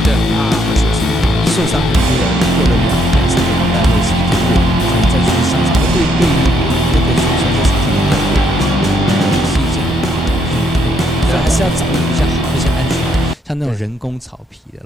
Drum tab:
CC |----------------|x---------------|----------------|x---------------|
HH |o---o---o---o---|----o---o---o---|o---o---o---o---|----o---o---o---|
SD |----o-------o---|----o-------o--o|----o-------o---|----o-------o--o|
BD |o-----o---o-----|o-----o---o-----|o-----o---o-----|o-----o---o-----|

CC |----------------|----------------|----------------|
HH |o---o-----------|o-o-o-o-o-o-o-o-|o-o-o-o-o-o-o-o-|
SD |----o---o-o-oooo|----o-------o---|----o-------o---|
BD |o-----o---------|o-----o---o---o-|o-----o---o---o-|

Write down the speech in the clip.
对啊，怕会受伤。哎呀，一受伤可能就要过了两两三个礼拜或者是一个月才能再继续上场。那对对于呃那个选手在场上的调度，那个是一件很大的一件困难。所以还是要找一个比较好而且安全的，像那种人工草皮的。